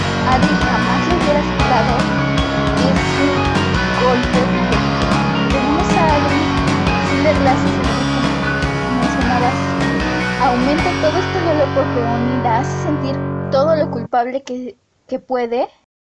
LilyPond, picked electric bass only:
\new Staff \with { instrumentName = "Picked electric bass" } { \clef bass \time 4/4 \key fis \major \tempo 4 = 153 fis,,8 fis,,8 ais,,8 b,,8 b,,8 b,8 b,,8 b,,8 | cis,8 cis,8 cis,8 cis,8 cis,8 cis,8 eis,8 fis,,8 | fis,,8 fis,,8 fis,,8 b,,8 b,,8 b,8 b,,8 b,,8 | cis,8 cis,8 cis,8 cis,8 cis,8 cis,8 gis,,8 fis,,8 |
fis,,8 fis,,8 fis,,8 fis,,8 fis,,8 fis,8 fis,,8 fis,,8 | cis,8 cis,8 cis,8 cis,8 cis,8 b,,8 cis,8 fis,,8 | fis,,4 cis,8 b,,8 b,,8 b,,8 b,,8 fis,,8~ | fis,,1~ |
fis,,1 | }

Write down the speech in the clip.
Adri jamás lo hubiera aceptado es un golpe porque tenemos a Adri, Cinder la hace sentir como mencionabas, aumenta todo este dolor por Peony, la hace sentir todo lo culpable que, que puede